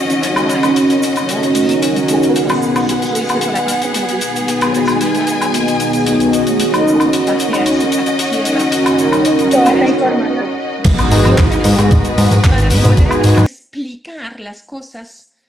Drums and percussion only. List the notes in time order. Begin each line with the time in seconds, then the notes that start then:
0.10 closed hi-hat, shaker
0.23 closed hi-hat, shaker
0.36 closed hi-hat, high woodblock, shaker
0.49 closed hi-hat, shaker
0.63 closed hi-hat, high woodblock, shaker
0.76 closed hi-hat, shaker
0.90 closed hi-hat, shaker
1.03 closed hi-hat, shaker
1.16 closed hi-hat, high woodblock, shaker
1.29 closed hi-hat, shaker
1.43 closed hi-hat, shaker
1.55 closed hi-hat, shaker
1.69 closed hi-hat, shaker
1.82 closed hi-hat, shaker
1.96 closed hi-hat, shaker
2.08 closed hi-hat, shaker
2.23 closed hi-hat, shaker
2.36 closed hi-hat, shaker
2.49 closed hi-hat, high woodblock, shaker
2.62 shaker
2.76 closed hi-hat, high woodblock, shaker
2.89 closed hi-hat, shaker
3.02 closed hi-hat, shaker
3.15 closed hi-hat, shaker
3.29 closed hi-hat, high woodblock, shaker
3.41 closed hi-hat, shaker
3.56 closed hi-hat, shaker
3.68 closed hi-hat, shaker
3.82 closed hi-hat, shaker
3.94 closed hi-hat, shaker
4.09 closed hi-hat, shaker
4.21 closed hi-hat, shaker
4.36 closed hi-hat, shaker
4.48 closed hi-hat, shaker
4.61 closed hi-hat, high woodblock, shaker
4.74 closed hi-hat, shaker
4.88 closed hi-hat, high woodblock, shaker
5.01 closed hi-hat, shaker
5.15 closed hi-hat, shaker
5.27 closed hi-hat, shaker
5.41 closed hi-hat, high woodblock, shaker
5.54 closed hi-hat, shaker
5.68 closed hi-hat, shaker
5.80 closed hi-hat, shaker
5.93 closed hi-hat, shaker
6.07 closed hi-hat, shaker
6.20 closed hi-hat, shaker
6.33 closed hi-hat, shaker
6.47 closed hi-hat, shaker
6.60 closed hi-hat, shaker
6.74 closed hi-hat, high woodblock, shaker
6.88 shaker
7.00 closed hi-hat, high woodblock, shaker
7.13 closed hi-hat, shaker
7.27 closed hi-hat, shaker
7.40 closed hi-hat, shaker
7.53 closed hi-hat, high woodblock, shaker
7.66 closed hi-hat, shaker
7.80 closed hi-hat, shaker
7.92 closed hi-hat, shaker
8.06 closed hi-hat, shaker
8.19 closed hi-hat, shaker
8.32 closed hi-hat, shaker
8.45 closed hi-hat, shaker
8.59 closed hi-hat, shaker
8.72 closed hi-hat, shaker
8.86 closed hi-hat, high woodblock, shaker
8.99 closed hi-hat, shaker
9.12 closed hi-hat, high woodblock, shaker
9.25 closed hi-hat, shaker
9.39 closed hi-hat, shaker
9.51 closed hi-hat, shaker
9.66 closed hi-hat, high woodblock, shaker
10.84 kick, closed hi-hat, tambourine, crash, shaker
10.98 closed hi-hat, high woodblock, shaker
11.11 open hi-hat, tambourine, shaker
11.25 closed hi-hat, tambourine, high conga, high woodblock, shaker
11.38 kick, clap, closed hi-hat, tambourine, shaker
11.52 closed hi-hat, shaker
11.64 open hi-hat, tambourine, shaker
11.78 closed hi-hat, tambourine, high woodblock, shaker
11.91 kick, closed hi-hat, tambourine, shaker
12.05 closed hi-hat, shaker
12.18 open hi-hat, tambourine, shaker
12.31 closed hi-hat, tambourine, muted conga, high conga, shaker
12.44 kick, clap, closed hi-hat, tambourine, shaker
12.58 closed hi-hat, shaker
12.70 open hi-hat, tambourine, shaker
12.84 closed hi-hat, tambourine, low conga, shaker
12.97 kick, closed hi-hat, tambourine, shaker
13.11 closed hi-hat, high woodblock, shaker
13.23 open hi-hat, tambourine, shaker
13.37 closed hi-hat, tambourine, high conga, high woodblock, shaker